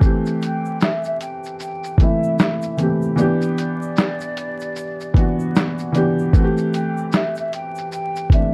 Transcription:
0.00 upright piano E3 A3 C4, kick, shaker
0.05 upright piano G4
0.25 shaker
0.42 flute G5, closed hi-hat, shaker
0.65 shaker
0.81 flute E5, snare, shaker
1.04 flute E5, shaker
1.21 flute G5, closed hi-hat, shaker
1.44 shaker
1.45 shaker
1.60 flute G5, shaker
1.84 shaker
1.98 upright piano E3 A3 C4, flute E5, kick, closed hi-hat, shaker
2.03 upright piano E4
2.23 shaker
2.39 flute E5, snare, shaker
2.62 shaker
2.77 upright piano E3 A3 C4, closed hi-hat, shaker
2.82 upright piano G4
3.02 shaker
3.16 upright piano E3 B3 D4, shaker
3.21 upright piano G4
3.41 shaker
3.58 flute D5, closed hi-hat, shaker
3.82 shaker
3.96 snare, shaker
4.20 shaker
4.37 closed hi-hat, shaker
4.60 shaker
4.61 shaker
4.76 shaker
5.00 shaker
5.14 upright piano E3 B3 D4, kick, closed hi-hat, shaker
5.19 upright piano F#4
5.39 shaker
5.55 snare, shaker
5.78 shaker
5.92 upright piano E3 B3 D4, closed hi-hat, shaker
5.97 upright piano G4
6.19 shaker
6.33 upright piano E3 A3 C4, kick, shaker
6.38 upright piano F#4
6.44 upright piano G4
6.57 shaker
6.73 flute G5, closed hi-hat, shaker
6.97 shaker
7.12 flute E5, snare, shaker
7.35 shaker
7.37 flute E5, shaker
7.53 flute G5, closed hi-hat, shaker
7.75 shaker
7.78 shaker
7.92 flute G5, shaker
8.16 shaker
8.30 upright piano E3 A3 C4, flute E5, kick, closed hi-hat, shaker
8.35 upright piano D4

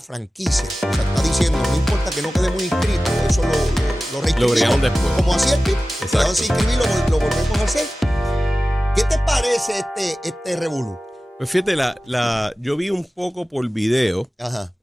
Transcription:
0.46 fm bass G1, grand piano F4 G4 A#4 D5, kick, closed hi-hat, ride
0.59 cross-stick, closed hi-hat
0.70 open hi-hat, ride
0.83 fm bass G2, grand piano F4 G4 A#4 D5, ride
0.94 kick, snare, clap, closed hi-hat, ride
1.06 closed hi-hat
1.17 fm bass C2, grand piano E4 G4 A#4 C5, kick, open hi-hat, ride
1.30 closed hi-hat
1.41 kick, closed hi-hat, ride
1.53 fm bass C2, grand piano E4 G4 A#4 C5, snare, closed hi-hat
1.64 cross-stick, open hi-hat, ride
1.77 closed hi-hat
1.88 fm bass C2, grand piano E4 G4 A#4 C5, kick, snare, clap, closed hi-hat, ride
2.01 closed hi-hat
2.11 snare, open hi-hat, ride
2.24 cross-stick
2.35 fm bass F1, grand piano D#4 F4 A4 C5, kick, closed hi-hat, ride
2.48 cross-stick, closed hi-hat
2.59 open hi-hat, ride
2.71 fm bass F2, grand piano D#4 F4 A4 C5, closed hi-hat
2.82 kick, snare, clap, closed hi-hat, ride
2.95 closed hi-hat
3.06 fm bass D#1, grand piano D#4 F4 G4 D5, clap, open hi-hat, ride
3.19 snare, closed hi-hat
3.29 kick, closed hi-hat, ride
3.42 fm bass D#1, grand piano D#4 F4 G4 D5, closed hi-hat
3.53 cross-stick, snare, open hi-hat, ride
3.66 snare, closed hi-hat
3.77 fm bass D#1, grand piano D#4 F4 G4 D5, kick, snare, clap, closed hi-hat, ride
3.89 cross-stick, closed hi-hat, ride
4.01 snare, open hi-hat, ride
4.13 closed hi-hat
4.24 fm bass G1, grand piano F4 G4 A#4 D5, kick, closed hi-hat, ride
4.37 cross-stick, closed hi-hat
4.48 open hi-hat, ride
4.61 fm bass G2, grand piano F4 G4 A#4 D5, closed hi-hat, ride
4.72 kick, snare, clap, closed hi-hat, ride
4.84 closed hi-hat
4.95 fm bass C2, grand piano E4 G4 A#4 C5, kick, open hi-hat, ride
5.08 closed hi-hat
5.19 kick, closed hi-hat, ride
5.31 fm bass C2, grand piano E4 G4 A#4 C5, snare, closed hi-hat
5.42 cross-stick, open hi-hat, ride
5.55 closed hi-hat
5.66 fm bass C2, grand piano E4 G4 A#4 C5, kick, snare, clap, closed hi-hat, ride
5.79 closed hi-hat
5.90 snare, open hi-hat, ride
6.02 cross-stick, closed hi-hat
6.12 fm bass F1, grand piano D#4 F4 A4 C5, kick, closed hi-hat, ride
6.26 cross-stick, closed hi-hat
6.37 open hi-hat, ride
6.50 fm bass F1, grand piano D#4 F4 A4 C5, closed hi-hat
6.60 kick, snare, clap, closed hi-hat, ride
6.73 closed hi-hat
6.84 fm bass D#1, grand piano D#4 F4 G4 D5, clap, open hi-hat, ride
6.97 snare, closed hi-hat
7.07 kick, closed hi-hat, ride
7.20 fm bass D#1, grand piano D#4 F4 G4 D5, closed hi-hat
7.31 cross-stick, snare, open hi-hat, ride
7.44 snare, closed hi-hat
7.55 fm bass D#1, grand piano D#4 F4 G4 D5, kick, snare, clap, closed hi-hat, ride
7.68 cross-stick, closed hi-hat, ride
7.79 snare, open hi-hat, ride
7.91 closed hi-hat
8.02 fm bass G1, grand piano F4 G4 A#4 D5, kick, floor tom

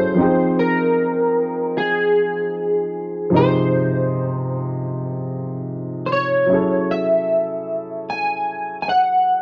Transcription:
Already playing: upright piano F#3 C#4 E4 G#4 A4, clean electric guitar C5
0.14 upright piano F3 C4
0.18 upright piano D#4 G#4 G5
0.59 clean electric guitar A#4
1.78 clean electric guitar G#4
3.30 upright piano C3 F3 D#4
3.36 upright piano G4 G#4, clean electric guitar C5
5.12 clean electric guitar A#4
6.06 clean electric guitar C5
6.12 clean electric guitar C#5
6.46 upright piano F#3 C#4 E4
6.52 upright piano G#4 A4
6.91 clean electric guitar E5
8.10 clean electric guitar G#5
8.82 clean electric guitar G#5
8.89 clean electric guitar F#5

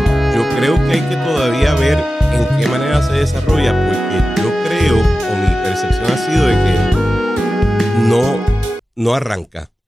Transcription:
Already playing: tenor saxophone G#4
0.05 fingered electric bass C#2, horn section B2 G#3 E4, grand piano C#3 C#4 D#5, string machine B4 D#5 D#6, kick, closed hi-hat
0.09 grand piano G#4 B4
0.50 clean electric guitar D#3 A#3 D4 G4, muted fingered electric bass stroke, closed hi-hat
0.66 clean electric guitar E3 B3 D#4 G#4
0.76 fingered electric bass C#3, kick, closed hi-hat
0.93 tenor saxophone F#4, finger snap, snare, closed hi-hat
1.18 horn section B2 G#3 D#4
1.35 clean electric guitar E3 B3 D#4 G#4, tenor saxophone E4, muted fingered electric bass stroke, closed hi-hat
1.61 fingered electric bass D#2, horn section B2 G#3 D#4, kick
1.77 tenor saxophone D#4, closed hi-hat
2.20 fingered electric bass C#2, kick, closed hi-hat
2.47 fingered electric bass C#3, closed hi-hat
2.62 clean electric guitar E3 B3 D#4, snare, closed hi-hat
2.66 tenor saxophone E4, clean electric guitar G#4, finger snap
2.92 fingered electric bass C#2, snare
3.06 fingered electric bass F1, open hi-hat
3.33 snare, closed hi-hat
3.47 fingered electric bass F#1, grand piano F#3 C#4 E4, string machine G#4 G#5, kick, closed hi-hat
3.52 tenor saxophone F#4, grand piano G#4 A#4
3.60 grand piano B4
3.93 clean electric guitar F#3 B3 E4 G#4, closed hi-hat
4.19 kick, closed hi-hat
4.36 tenor saxophone G#4, finger snap, snare, closed hi-hat
4.64 snare
4.79 fingered electric bass E1, clean electric guitar F#3 B3 E4 G#4, closed hi-hat
5.03 kick, closed hi-hat
5.20 tenor saxophone F#4, closed hi-hat
5.47 kick
5.65 closed hi-hat
5.90 kick
6.04 snare, closed hi-hat
6.08 tenor saxophone F#4, finger snap
6.35 fingered electric bass B1, snare
6.48 fingered electric bass G1, grand piano F#3 C#4 E4 G#4 B4, open hi-hat
6.76 clean electric guitar F#3 B3 E4 G#4, snare, closed hi-hat
6.91 fingered electric bass G#1, grand piano G#3 D#4 F#4, tenor saxophone A#4, string machine F#5, kick, closed hi-hat
6.95 grand piano B3 A#4
7.36 clean electric guitar F3 A#3 D4 G4, tenor saxophone G#4, muted fingered electric bass stroke, closed hi-hat
7.52 clean electric guitar F#3 B3 D#4 G#4
7.62 fingered electric bass G#2, kick, closed hi-hat
7.79 finger snap, snare, closed hi-hat
8.07 snare
8.21 clean electric guitar F#3 B3 D#4 G#4, muted fingered electric bass stroke, closed hi-hat
8.46 fingered electric bass G#1, kick, closed hi-hat
8.63 muted clean electric guitar stroke, closed hi-hat

